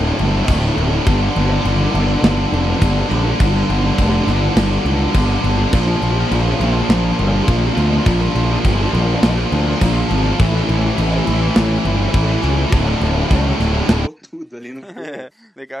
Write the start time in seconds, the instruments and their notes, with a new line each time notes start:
Already playing: picked electric bass D1
0.04 distorted electric guitar D2 A2
0.13 distorted electric guitar D2 A2
0.19 picked electric bass G1, distorted electric guitar D2 A2, crash
0.28 distorted electric guitar D2 A2
0.36 distorted electric guitar D2 A2
0.44 distorted electric guitar D2 A2
0.48 picked electric bass D1, distorted electric guitar D2 A2, kick, snare, crash
0.59 distorted electric guitar D2 A2
0.67 distorted electric guitar D2 A2
0.74 picked electric bass D1, distorted electric guitar D2 A2, crash
0.83 distorted electric guitar D2 A2
0.90 distorted electric guitar D2 A2
0.98 distorted electric guitar D2 A2
1.06 picked electric bass G1, distorted electric guitar G2 D3, kick, crash
1.14 distorted electric guitar G2 D3
1.21 distorted electric guitar G2 D3
1.29 distorted electric guitar G2 D3
1.36 picked electric bass G1, distorted electric guitar G2 D3, crash
1.45 distorted electric guitar G2 D3
1.52 distorted electric guitar G2 D3
1.61 distorted electric guitar G2 D3
1.65 picked electric bass G1, distorted electric guitar G2 D3, crash
1.75 distorted electric guitar G2 D3
1.82 distorted electric guitar G2 D3
1.92 picked electric bass G1, distorted electric guitar G2 D3, crash
1.99 distorted electric guitar G2 D3
2.07 distorted electric guitar G2 D3
2.15 distorted electric guitar G2 D3
2.22 picked electric bass G1, distorted electric guitar G2 D3, snare, crash
2.30 distorted electric guitar G2 D3
2.37 distorted electric guitar G2 D3
2.45 distorted electric guitar G2 D3
2.52 picked electric bass F1, distorted electric guitar G2 D3, crash
2.60 distorted electric guitar G2 D3
2.69 distorted electric guitar G2 D3
2.77 distorted electric guitar G2 D3
2.81 picked electric bass G1, distorted electric guitar G2 D3, kick, crash
2.91 distorted electric guitar G2 D3
3.00 distorted electric guitar G2 D3
3.07 picked electric bass A#1, distorted electric guitar G2 D3, crash
3.15 distorted electric guitar G2 D3
3.23 distorted electric guitar G2 D3
3.30 distorted electric guitar G2 D3
3.39 picked electric bass G1, distorted electric guitar G2 D3, kick, crash
3.47 distorted electric guitar G2 D3
3.56 distorted electric guitar G2 D3
3.63 distorted electric guitar G2 D3
3.69 picked electric bass G1, distorted electric guitar G2 D3, crash
3.78 distorted electric guitar G2 D3
3.86 distorted electric guitar G2 D3
3.93 distorted electric guitar G2 D3
3.98 picked electric bass F1, distorted electric guitar G2 D3, kick, crash
4.10 distorted electric guitar G2 D3
4.17 distorted electric guitar G2 D3
4.24 picked electric bass G1, distorted electric guitar G2 D3, snare, crash
4.32 distorted electric guitar G2 D3
4.40 distorted electric guitar G2 D3
4.48 distorted electric guitar G2 D3
4.56 picked electric bass G1, distorted electric guitar G2 D3, snare, crash
4.63 distorted electric guitar G2 D3
4.71 distorted electric guitar G2 D3
4.79 distorted electric guitar G2 D3
4.85 picked electric bass C#2, distorted electric guitar G2 D3, crash
4.94 distorted electric guitar G2 D3
5.03 distorted electric guitar G2 D3
5.11 distorted electric guitar G2 D3, kick
5.15 picked electric bass G1, distorted electric guitar G2 D3, crash
5.25 distorted electric guitar G2 D3
5.33 distorted electric guitar G2 D3
5.41 picked electric bass G1, distorted electric guitar G2 D3, crash
5.49 distorted electric guitar G2 D3
5.57 distorted electric guitar G2 D3
5.64 distorted electric guitar G2 D3
5.72 picked electric bass A#1, distorted electric guitar A#2 F3, kick, crash
5.80 distorted electric guitar A#2 F3
5.86 distorted electric guitar A#2 F3
5.96 distorted electric guitar A#2 F3
6.02 picked electric bass A#1, distorted electric guitar A#2 F3, crash
6.11 distorted electric guitar A#2 F3
6.20 distorted electric guitar A#2 F3
6.27 distorted electric guitar A#2 F3
6.31 picked electric bass A#1, distorted electric guitar A#2 F3, crash
6.40 distorted electric guitar A#2 F3
6.50 distorted electric guitar A#2 F3
6.57 picked electric bass A#1, distorted electric guitar A#2 F3, crash
6.65 distorted electric guitar A#2 F3
6.73 distorted electric guitar A#2 F3
6.80 distorted electric guitar A#2 F3
6.89 picked electric bass A#1, distorted electric guitar A#2 F3, snare, crash
6.95 distorted electric guitar A#2 F3
7.04 distorted electric guitar A#2 F3
7.12 distorted electric guitar A#2 F3
7.19 picked electric bass G1, distorted electric guitar A#2 F3, crash
7.28 distorted electric guitar A#2 F3
7.35 distorted electric guitar A#2 F3
7.42 distorted electric guitar A#2 F3
7.48 picked electric bass A#1, distorted electric guitar A#2 F3, kick, crash
7.58 distorted electric guitar A#2 F3
7.66 distorted electric guitar A#2 F3
7.73 picked electric bass D2, distorted electric guitar A#2 F3
7.77 crash
7.82 distorted electric guitar A#2 F3
7.90 distorted electric guitar A#2 F3
7.97 distorted electric guitar A#2 F3
8.06 picked electric bass A#1, distorted electric guitar A#2 F3, kick, crash
8.14 distorted electric guitar A#2 F3
8.21 distorted electric guitar A#2 F3
8.29 distorted electric guitar A#2 F3
8.35 picked electric bass A#1, distorted electric guitar A#2 F3, crash
8.44 distorted electric guitar A#2 F3
8.52 distorted electric guitar A#2 F3
8.60 distorted electric guitar A#2 F3
8.65 picked electric bass G1, distorted electric guitar A#2 F3, kick, crash
8.74 distorted electric guitar A#2 F3
8.83 distorted electric guitar A#2 F3
8.91 picked electric bass A#1, distorted electric guitar A#2 F3, crash
9.00 distorted electric guitar A#2 F3
9.06 distorted electric guitar A#2 F3
9.14 distorted electric guitar A#2 F3
9.22 picked electric bass A#1, distorted electric guitar A#2 F3, snare, crash
9.30 distorted electric guitar A#2 F3
9.37 distorted electric guitar A#2 F3
9.45 distorted electric guitar A#2 F3
9.52 picked electric bass D2, distorted electric guitar A#2 F3, crash
9.61 distorted electric guitar A#2 F3
9.69 distorted electric guitar A#2 F3
9.76 distorted electric guitar A#2 F3
9.81 picked electric bass A#1, distorted electric guitar A#2 F3, kick, snare, crash
9.92 distorted electric guitar A#2 F3
10.00 distorted electric guitar A#2 F3
10.08 picked electric bass G#1, distorted electric guitar A#2 F3, crash
10.15 distorted electric guitar A#2 F3
10.24 distorted electric guitar A#2 F3
10.31 distorted electric guitar A#2 F3
10.40 picked electric bass A1, distorted electric guitar A2 E3, kick, crash
10.48 distorted electric guitar A2 E3
10.55 distorted electric guitar A2 E3
10.63 distorted electric guitar A2 E3
10.69 picked electric bass A1, distorted electric guitar A2 E3, crash
10.78 distorted electric guitar A2 E3
10.85 distorted electric guitar A2 E3
10.94 distorted electric guitar A2 E3
10.98 picked electric bass A1, distorted electric guitar A2, crash
11.02 distorted electric guitar E3
11.10 distorted electric guitar A2 E3
11.17 distorted electric guitar A2 E3
11.24 picked electric bass A1, distorted electric guitar A2 E3, crash
11.32 distorted electric guitar A2 E3
11.40 distorted electric guitar A2 E3
11.48 distorted electric guitar A2 E3
11.56 picked electric bass A1, distorted electric guitar A2 E3, snare, crash
11.63 distorted electric guitar A2 E3
11.70 distorted electric guitar A2 E3
11.79 distorted electric guitar A2 E3
11.85 picked electric bass G1, distorted electric guitar A2 E3, crash
11.94 distorted electric guitar A2 E3
12.02 distorted electric guitar A2 E3
12.10 distorted electric guitar A2 E3
12.14 picked electric bass A1, distorted electric guitar A2, kick, crash
12.18 distorted electric guitar E3
12.25 distorted electric guitar A2 E3
12.33 distorted electric guitar A2 E3
12.42 picked electric bass C#2, distorted electric guitar A2 E3, crash
12.48 distorted electric guitar A2 E3
12.56 distorted electric guitar A2 E3
12.62 distorted electric guitar A2 E3
12.71 picked electric bass D1, distorted electric guitar D2 A2, kick, crash
12.79 distorted electric guitar D2 A2
12.87 distorted electric guitar D2 A2
12.95 distorted electric guitar D2 A2
13.01 picked electric bass D1, distorted electric guitar D2 A2, crash
13.11 distorted electric guitar D2 A2
13.18 distorted electric guitar D2 A2
13.26 distorted electric guitar D2 A2
13.30 picked electric bass C#2, distorted electric guitar D2, kick, crash
13.35 distorted electric guitar A2
13.42 distorted electric guitar D2 A2
13.48 distorted electric guitar D2 A2
13.57 picked electric bass D1, distorted electric guitar D2 A2, snare, crash
13.65 distorted electric guitar D2 A2
13.72 distorted electric guitar D2 A2
13.81 distorted electric guitar D2 A2
13.87 picked electric bass D1, distorted electric guitar D2 A2, snare, crash
13.96 distorted electric guitar D2 A2
14.03 distorted electric guitar D2 A2